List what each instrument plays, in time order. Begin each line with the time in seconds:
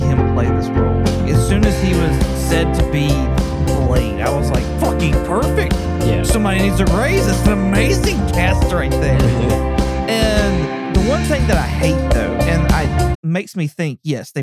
Already playing: fingered electric bass E1, string section A2 C3 F3 C4 F4, felt piano A3 C4 F4 A4 C5
0.17 fingered electric bass F1, felt piano A3 C4 F4 G4
0.46 felt piano A3 C4 F4 A4
0.75 fingered electric bass F1, felt piano A3 C4 F4 A4
1.04 felt piano A3 C4 F4 C5, snare
1.20 high tom
1.33 fingered electric bass A#1, felt piano A3 C4 F4 A4, mid tom
1.49 floor tom
1.62 fingered electric bass C2, felt piano C3 C4 E4 G4 C5, string section C3 E3 G3 E4 G4, kick, crash
1.91 felt piano C4 E4 G4 A#4, closed hi-hat
2.06 fingered electric bass C2
2.21 fingered electric bass C2, felt piano C4 E4 G4 C5, kick, snare, closed hi-hat
2.49 felt piano C4 E4 G4 A4, closed hi-hat
2.78 felt piano C4 E4 G4 C5, kick, closed hi-hat
3.08 fingered electric bass C2, felt piano C4 E4 G4 D5, closed hi-hat
3.37 felt piano C4 E4 G4 C5, kick, snare, closed hi-hat
3.53 floor tom
3.66 fingered electric bass C2, felt piano C4 E4 G4 C5, closed hi-hat
3.81 floor tom
3.95 fingered electric bass D2, felt piano D3 D4 F4 A4 C5, string section F3 A3 D4 F4, kick, closed hi-hat
4.23 felt piano D4 F4 A4 D5, closed hi-hat
4.39 fingered electric bass D2
4.54 fingered electric bass D2, felt piano D4 F4 A4 C5, kick, snare, closed hi-hat
4.82 felt piano D4 F4 A4 C5, closed hi-hat
4.99 snare
5.12 felt piano D4 F4 A4 C5, kick, closed hi-hat
5.41 fingered electric bass D2, felt piano D4 F4 A4 C5, closed hi-hat
5.70 felt piano D4 F4 A4 C5, kick, snare, closed hi-hat
5.86 floor tom
5.99 fingered electric bass A1, felt piano D4 F4 A4 C5, closed hi-hat
6.29 fingered electric bass A#1, felt piano A#2 D4 F4 A#4 D5, string section A#2 D3 F3 D4, kick, closed hi-hat
6.58 felt piano D4 F4 A#4 D5, closed hi-hat
6.73 fingered electric bass A#1
6.87 felt piano D4 F4 A#4 D5, kick, snare, closed hi-hat
7.16 felt piano D4 F4 A#4 C5, closed hi-hat
7.31 snare
7.45 felt piano D4 F4 A#4 D5, kick, closed hi-hat
7.74 fingered electric bass A#1, felt piano D4 F4 A#4 C5, closed hi-hat
8.04 fingered electric bass C2, felt piano A#4 G5, kick, snare, closed hi-hat
8.19 felt piano A4 F5, floor tom
8.33 fingered electric bass A#1, felt piano C5 A5, closed hi-hat
8.47 felt piano D5 A#5, floor tom
8.61 fingered electric bass C2, string section C3 E3 G3 E4 G4, felt piano C3 C4 E4 G4 C5, kick, closed hi-hat
8.89 felt piano C4 E4 G4 C5, closed hi-hat
9.05 fingered electric bass C2
9.19 fingered electric bass C2, felt piano C4 E4 G4 C5, kick, snare, closed hi-hat
9.49 felt piano C4 E4 G4 C5, closed hi-hat
9.78 fingered electric bass C2, felt piano C4 E4 G4 C5, kick, snare, crash
10.21 fingered electric bass C2, felt piano C4 E4 G4 C5, kick, snare
10.35 fingered electric bass C2, felt piano C4 E4 G4 C5, kick, snare, crash
10.94 fingered electric bass D2, string section A2 D3 F3 D4 F4, felt piano A3 D4 F4, kick, crash, tambourine
11.24 closed hi-hat, tambourine
11.39 fingered electric bass D2, tambourine
11.52 kick, snare, closed hi-hat, tambourine
11.69 tambourine
11.81 felt piano C4 C5, closed hi-hat, tambourine
11.98 tambourine
12.10 felt piano A3 D4 F4 D5, kick, closed hi-hat, tambourine
12.39 fingered electric bass C2, felt piano D4 D5, closed hi-hat, tambourine
12.69 fingered electric bass D2, kick, snare, closed hi-hat, tambourine
12.84 floor tom
12.98 fingered electric bass C2, felt piano F4 F5, closed hi-hat, tambourine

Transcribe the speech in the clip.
him play this role. As soon as he was said to be Blade, I was like, fucking perfect. yeah, Somebody needs a raise. That's an amazing cast right there. Mhm. And the one thing that I hate though, and I makes me think, yes, they